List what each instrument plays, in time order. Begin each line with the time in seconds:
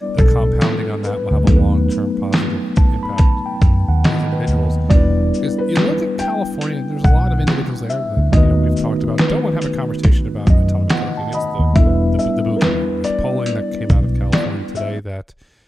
Already playing: tine electric piano G3 B3 D4 E4 B4, felt piano D5
0.18 fingered electric bass B1, felt piano A4, kick, shaker
0.61 snare, closed hi-hat
1.04 felt piano B4, shaker
1.31 fingered electric bass D2
1.43 tine electric piano A3 B3 D#4
1.47 fingered electric bass D#2, tine electric piano F#3 A4, kick, closed hi-hat
1.56 tine electric piano B4
1.91 shaker
2.33 snare, closed hi-hat
2.76 tine electric piano A5, kick, shaker
3.03 tine electric piano B5
3.17 tine electric piano A5, kick, closed hi-hat
3.46 tine electric piano G5
3.62 fingered electric bass F#2, kick, closed hi-hat, shaker
3.88 fingered electric bass D#2, tine electric piano F#5
4.04 fingered electric bass D#3, tine electric piano D#5, snare, closed hi-hat
4.33 tine electric piano B4
4.47 fingered electric bass D#2, shaker
4.89 fingered electric bass E1, tine electric piano G3 B3 D4, felt piano D5, kick, closed hi-hat
4.94 tine electric piano E4 B4
5.34 shaker
5.58 felt piano B4
5.76 finger snap, snare, closed hi-hat
6.19 felt piano G5, closed hi-hat, shaker
6.61 closed hi-hat
7.04 fingered electric bass B1, felt piano F#5, kick, shaker
7.47 finger snap, snare, closed hi-hat
7.90 felt piano E5, shaker
8.17 fingered electric bass D2
8.31 fingered electric bass D#2, tine electric piano D#3 A3 B3, felt piano D#5, kick, closed hi-hat
8.35 tine electric piano D#4 F#4 B4
8.77 shaker
9.18 felt piano B4, finger snap, snare, closed hi-hat
9.62 closed hi-hat, shaker
10.03 kick, closed hi-hat
10.47 fingered electric bass F#2, tine electric piano D#5, kick, shaker
10.90 tine electric piano F#5, finger snap, snare, closed hi-hat
11.17 tine electric piano A5
11.32 felt piano D#5, tine electric piano B5, shaker
11.59 fingered electric bass D#2
11.74 fingered electric bass E1, tine electric piano G3 B3 D4, felt piano E5, kick, closed hi-hat
11.79 tine electric piano E4 A4
11.87 tine electric piano B4
12.19 felt piano E5, shaker
12.56 felt piano A#4
12.61 felt piano B4, finger snap, snare, closed hi-hat
13.04 felt piano D5, closed hi-hat, shaker
13.46 closed hi-hat
13.90 fingered electric bass B1, kick, shaker
14.32 felt piano D5, finger snap, snare, closed hi-hat
14.75 felt piano E5, shaker